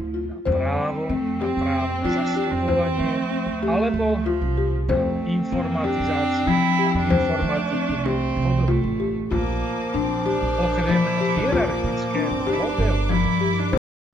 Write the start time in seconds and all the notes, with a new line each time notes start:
Already playing: F3
0.00 D2
0.14 F4
0.45 F2 G3 C4 C5, frame drum
1.09 F2 A3 C4
1.41 C4 G4, frame drum
1.57 F2
2.04 F3 D4 F4, frame drum
2.36 G4
2.52 F2 C4
2.68 C5, frame drum
2.98 F3 A3
3.31 C4
3.46 D2
3.61 A3 G4, frame drum
3.94 D2
4.25 F3 F4, frame drum
4.41 C2
4.57 G4
4.88 F2 A3 C4 C5, frame drum
5.51 F2 A#3 C4
5.84 D4 G4, frame drum
6.00 F2
6.47 F3 E4, frame drum
6.79 G4
6.94 F2 D4
7.10 C5, frame drum
7.42 F3 A3
7.73 C4
7.89 C2
8.06 C4 G4, frame drum
8.36 C2, frame drum
8.68 A3 F4, frame drum
8.83 A1
9.00 G4
9.31 A#1 F3 A#3 F4 A#4 D5 D6, frame drum
9.94 A#1 C4 D4
10.26 D4 G4, frame drum
10.42 A#1
10.89 A#2 F3 E4, frame drum
11.20 G4
11.37 A#1 D4
11.52 A#3 F4, frame drum
11.84 A#2
12.15 C4 D4
12.31 G1
12.47 D4 G4, frame drum
12.54 E4
12.62 D4
12.78 G1
13.09 F3 E4, frame drum
13.25 G2
13.41 G4
13.59 D4
13.72 C2 E3 C5 D5, frame drum